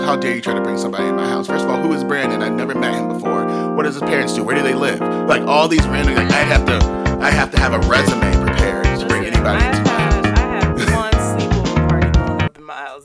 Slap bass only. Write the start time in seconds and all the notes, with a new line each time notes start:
5.79 C2
6.17 F2
6.42 C3
6.67 F2
6.93 muted slap bass stroke
7.05 C2
7.18 muted slap bass stroke
7.31 C2
7.44 muted slap bass stroke
7.57 F2
7.95 G2
8.09 muted slap bass stroke
8.22 C2
8.47 C2
8.72 muted slap bass stroke
8.84 C3
8.97 muted slap bass stroke
9.10 G2
9.23 muted slap bass stroke
9.35 D#2
9.72 G#2
9.98 D#3
10.24 G#2
10.49 muted slap bass stroke
10.62 D#2
10.76 muted slap bass stroke
10.87 D#2
10.99 muted slap bass stroke
11.12 G#2
11.51 A#1
11.76 D#2
12.01 D#2
12.26 muted slap bass stroke
12.39 D#3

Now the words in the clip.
How dare you try to bring somebody in my house? First of all, who is Brandon? I've never met him before. What does his parents do? Where do they live? Like all these random. Like I'd have to. Mm-hmm. I have to have a resume prepared to bring anybody I've into my had, house. I had one sleepover party growing up in my house.